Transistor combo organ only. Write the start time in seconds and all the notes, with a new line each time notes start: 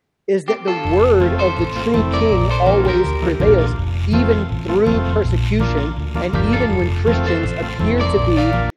1.21 A3 C4 F4
1.76 A3 C4 F4
1.94 A3 C4 E4
2.66 A#3 D4 F4
3.22 A#3 D4 E4
3.40 A#3 D4 F4
4.13 A3 C4 F4
4.68 A3 C4 F4
4.86 A3 C4 F4
5.60 A#3 D4 F4
6.15 A#3 D4 F4
6.34 A#3 D4 F4
7.07 A3 C4 F4
7.62 A3 C4 F4
7.80 A3 C4 E4
8.53 A#3 D4 F4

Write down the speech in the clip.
is that the word of the true king always prevails, even through persecution, and even when Christians appear to be